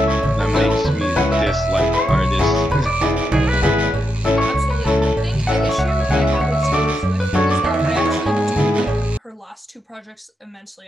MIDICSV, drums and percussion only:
0, 0, Header, 1, 2, 480
1, 0, Start_track
1, 0, Key_signature, 3, "major"
1, 0, Tempo, 308801
1, 362, Time_signature, 4, 2, 24, 8
1, 14260, End_track
2, 0, Start_track
2, 0, Title_t, "Drums"
2, 145, Note_on_c, 9, 73, 70
2, 300, Note_off_c, 9, 73, 0
2, 355, Note_on_c, 9, 56, 104
2, 366, Note_on_c, 9, 63, 36
2, 366, Note_on_c, 9, 64, 73
2, 392, Note_on_c, 9, 74, 71
2, 510, Note_off_c, 9, 56, 0
2, 521, Note_off_c, 9, 63, 0
2, 521, Note_off_c, 9, 64, 0
2, 548, Note_off_c, 9, 74, 0
2, 827, Note_on_c, 9, 56, 70
2, 844, Note_on_c, 9, 63, 89
2, 866, Note_on_c, 9, 73, 72
2, 982, Note_off_c, 9, 56, 0
2, 999, Note_off_c, 9, 63, 0
2, 1022, Note_off_c, 9, 73, 0
2, 1093, Note_on_c, 9, 73, 76
2, 1248, Note_off_c, 9, 73, 0
2, 1318, Note_on_c, 9, 56, 87
2, 1322, Note_on_c, 9, 63, 35
2, 1322, Note_on_c, 9, 64, 84
2, 1339, Note_on_c, 9, 74, 67
2, 1474, Note_off_c, 9, 56, 0
2, 1478, Note_off_c, 9, 63, 0
2, 1478, Note_off_c, 9, 64, 0
2, 1494, Note_off_c, 9, 74, 0
2, 1800, Note_on_c, 9, 56, 67
2, 1800, Note_on_c, 9, 66, 72
2, 1803, Note_on_c, 9, 63, 77
2, 1807, Note_on_c, 9, 73, 73
2, 1956, Note_off_c, 9, 56, 0
2, 1956, Note_off_c, 9, 66, 0
2, 1958, Note_off_c, 9, 63, 0
2, 1963, Note_off_c, 9, 73, 0
2, 2042, Note_on_c, 9, 73, 65
2, 2198, Note_off_c, 9, 73, 0
2, 2279, Note_on_c, 9, 56, 104
2, 2285, Note_on_c, 9, 74, 71
2, 2288, Note_on_c, 9, 63, 34
2, 2434, Note_off_c, 9, 56, 0
2, 2440, Note_off_c, 9, 74, 0
2, 2444, Note_off_c, 9, 63, 0
2, 2753, Note_on_c, 9, 56, 70
2, 2758, Note_on_c, 9, 73, 75
2, 2766, Note_on_c, 9, 63, 86
2, 2909, Note_off_c, 9, 56, 0
2, 2913, Note_off_c, 9, 73, 0
2, 2922, Note_off_c, 9, 63, 0
2, 2987, Note_on_c, 9, 73, 74
2, 3143, Note_off_c, 9, 73, 0
2, 3241, Note_on_c, 9, 74, 68
2, 3244, Note_on_c, 9, 63, 37
2, 3244, Note_on_c, 9, 64, 86
2, 3246, Note_on_c, 9, 56, 86
2, 3397, Note_off_c, 9, 74, 0
2, 3400, Note_off_c, 9, 63, 0
2, 3400, Note_off_c, 9, 64, 0
2, 3401, Note_off_c, 9, 56, 0
2, 3717, Note_on_c, 9, 73, 74
2, 3719, Note_on_c, 9, 56, 70
2, 3719, Note_on_c, 9, 66, 70
2, 3722, Note_on_c, 9, 63, 83
2, 3873, Note_off_c, 9, 73, 0
2, 3874, Note_off_c, 9, 56, 0
2, 3874, Note_off_c, 9, 66, 0
2, 3878, Note_off_c, 9, 63, 0
2, 3963, Note_on_c, 9, 73, 73
2, 4118, Note_off_c, 9, 73, 0
2, 4195, Note_on_c, 9, 74, 73
2, 4209, Note_on_c, 9, 56, 103
2, 4219, Note_on_c, 9, 63, 36
2, 4219, Note_on_c, 9, 64, 74
2, 4351, Note_off_c, 9, 74, 0
2, 4365, Note_off_c, 9, 56, 0
2, 4374, Note_off_c, 9, 63, 0
2, 4374, Note_off_c, 9, 64, 0
2, 4680, Note_on_c, 9, 63, 86
2, 4683, Note_on_c, 9, 56, 69
2, 4683, Note_on_c, 9, 65, 82
2, 4684, Note_on_c, 9, 73, 75
2, 4835, Note_off_c, 9, 63, 0
2, 4838, Note_off_c, 9, 56, 0
2, 4838, Note_off_c, 9, 65, 0
2, 4839, Note_off_c, 9, 73, 0
2, 4918, Note_on_c, 9, 73, 77
2, 5001, Note_on_c, 9, 65, 70
2, 5074, Note_off_c, 9, 73, 0
2, 5156, Note_off_c, 9, 65, 0
2, 5160, Note_on_c, 9, 56, 83
2, 5160, Note_on_c, 9, 65, 99
2, 5162, Note_on_c, 9, 63, 37
2, 5162, Note_on_c, 9, 64, 85
2, 5165, Note_on_c, 9, 74, 73
2, 5315, Note_off_c, 9, 56, 0
2, 5315, Note_off_c, 9, 65, 0
2, 5317, Note_off_c, 9, 63, 0
2, 5317, Note_off_c, 9, 64, 0
2, 5321, Note_off_c, 9, 74, 0
2, 5487, Note_on_c, 9, 66, 87
2, 5642, Note_on_c, 9, 63, 82
2, 5642, Note_on_c, 9, 64, 71
2, 5643, Note_off_c, 9, 66, 0
2, 5648, Note_on_c, 9, 56, 70
2, 5648, Note_on_c, 9, 66, 95
2, 5650, Note_on_c, 9, 73, 73
2, 5797, Note_off_c, 9, 63, 0
2, 5797, Note_off_c, 9, 64, 0
2, 5804, Note_off_c, 9, 56, 0
2, 5804, Note_off_c, 9, 66, 0
2, 5805, Note_off_c, 9, 73, 0
2, 5884, Note_on_c, 9, 73, 70
2, 5953, Note_on_c, 9, 66, 87
2, 6040, Note_off_c, 9, 73, 0
2, 6109, Note_off_c, 9, 66, 0
2, 6120, Note_on_c, 9, 56, 99
2, 6132, Note_on_c, 9, 74, 63
2, 6276, Note_off_c, 9, 56, 0
2, 6288, Note_off_c, 9, 74, 0
2, 6599, Note_on_c, 9, 63, 83
2, 6611, Note_on_c, 9, 73, 71
2, 6754, Note_off_c, 9, 63, 0
2, 6766, Note_off_c, 9, 73, 0
2, 6856, Note_on_c, 9, 73, 72
2, 7012, Note_off_c, 9, 73, 0
2, 7078, Note_on_c, 9, 56, 82
2, 7114, Note_on_c, 9, 74, 63
2, 7234, Note_off_c, 9, 56, 0
2, 7269, Note_off_c, 9, 74, 0
2, 7559, Note_on_c, 9, 63, 78
2, 7572, Note_on_c, 9, 73, 69
2, 7715, Note_off_c, 9, 63, 0
2, 7728, Note_off_c, 9, 73, 0
2, 7805, Note_on_c, 9, 73, 64
2, 7961, Note_off_c, 9, 73, 0
2, 8038, Note_on_c, 9, 56, 99
2, 8059, Note_on_c, 9, 74, 69
2, 8194, Note_off_c, 9, 56, 0
2, 8214, Note_off_c, 9, 74, 0
2, 8278, Note_on_c, 9, 64, 75
2, 8433, Note_off_c, 9, 64, 0
2, 8524, Note_on_c, 9, 63, 79
2, 8529, Note_on_c, 9, 73, 70
2, 8679, Note_off_c, 9, 63, 0
2, 8684, Note_off_c, 9, 73, 0
2, 8758, Note_on_c, 9, 63, 66
2, 8773, Note_on_c, 9, 73, 68
2, 8914, Note_off_c, 9, 63, 0
2, 8929, Note_off_c, 9, 73, 0
2, 9009, Note_on_c, 9, 56, 83
2, 9022, Note_on_c, 9, 74, 64
2, 9164, Note_off_c, 9, 56, 0
2, 9178, Note_off_c, 9, 74, 0
2, 9479, Note_on_c, 9, 63, 78
2, 9479, Note_on_c, 9, 64, 75
2, 9487, Note_on_c, 9, 66, 72
2, 9505, Note_on_c, 9, 73, 68
2, 9634, Note_off_c, 9, 63, 0
2, 9634, Note_off_c, 9, 64, 0
2, 9642, Note_off_c, 9, 66, 0
2, 9661, Note_off_c, 9, 73, 0
2, 9746, Note_on_c, 9, 73, 65
2, 9902, Note_off_c, 9, 73, 0
2, 9953, Note_on_c, 9, 56, 100
2, 9993, Note_on_c, 9, 74, 67
2, 10109, Note_off_c, 9, 56, 0
2, 10148, Note_off_c, 9, 74, 0
2, 10443, Note_on_c, 9, 63, 87
2, 10462, Note_on_c, 9, 73, 76
2, 10599, Note_off_c, 9, 63, 0
2, 10617, Note_off_c, 9, 73, 0
2, 10689, Note_on_c, 9, 63, 69
2, 10695, Note_on_c, 9, 73, 74
2, 10845, Note_off_c, 9, 63, 0
2, 10850, Note_off_c, 9, 73, 0
2, 10924, Note_on_c, 9, 74, 64
2, 10927, Note_on_c, 9, 56, 84
2, 11079, Note_off_c, 9, 74, 0
2, 11083, Note_off_c, 9, 56, 0
2, 11395, Note_on_c, 9, 66, 68
2, 11405, Note_on_c, 9, 73, 72
2, 11409, Note_on_c, 9, 63, 83
2, 11550, Note_off_c, 9, 66, 0
2, 11560, Note_off_c, 9, 73, 0
2, 11564, Note_off_c, 9, 63, 0
2, 11651, Note_on_c, 9, 73, 68
2, 11806, Note_off_c, 9, 73, 0
2, 11881, Note_on_c, 9, 56, 101
2, 11881, Note_on_c, 9, 65, 99
2, 11893, Note_on_c, 9, 74, 70
2, 12032, Note_off_c, 9, 65, 0
2, 12032, Note_on_c, 9, 65, 99
2, 12037, Note_off_c, 9, 56, 0
2, 12048, Note_off_c, 9, 74, 0
2, 12117, Note_on_c, 9, 64, 72
2, 12188, Note_off_c, 9, 65, 0
2, 12199, Note_on_c, 9, 65, 96
2, 12272, Note_off_c, 9, 64, 0
2, 12354, Note_off_c, 9, 65, 0
2, 12356, Note_on_c, 9, 63, 81
2, 12362, Note_on_c, 9, 65, 82
2, 12373, Note_on_c, 9, 73, 76
2, 12511, Note_off_c, 9, 63, 0
2, 12518, Note_off_c, 9, 65, 0
2, 12523, Note_on_c, 9, 65, 88
2, 12529, Note_off_c, 9, 73, 0
2, 12611, Note_on_c, 9, 73, 72
2, 12678, Note_off_c, 9, 65, 0
2, 12766, Note_off_c, 9, 73, 0
2, 12842, Note_on_c, 9, 56, 84
2, 12842, Note_on_c, 9, 66, 85
2, 12854, Note_on_c, 9, 74, 65
2, 12997, Note_off_c, 9, 56, 0
2, 12997, Note_off_c, 9, 66, 0
2, 13003, Note_on_c, 9, 66, 87
2, 13010, Note_off_c, 9, 74, 0
2, 13158, Note_off_c, 9, 66, 0
2, 13175, Note_on_c, 9, 66, 73
2, 13309, Note_on_c, 9, 63, 76
2, 13309, Note_on_c, 9, 64, 82
2, 13331, Note_off_c, 9, 66, 0
2, 13349, Note_on_c, 9, 73, 70
2, 13464, Note_off_c, 9, 63, 0
2, 13464, Note_off_c, 9, 64, 0
2, 13504, Note_off_c, 9, 73, 0
2, 13588, Note_on_c, 9, 73, 65
2, 13652, Note_on_c, 9, 66, 97
2, 13743, Note_off_c, 9, 73, 0
2, 13791, Note_on_c, 9, 56, 98
2, 13807, Note_off_c, 9, 66, 0
2, 13824, Note_on_c, 9, 74, 69
2, 13946, Note_off_c, 9, 56, 0
2, 13979, Note_off_c, 9, 74, 0
2, 14260, End_track
0, 0, End_of_file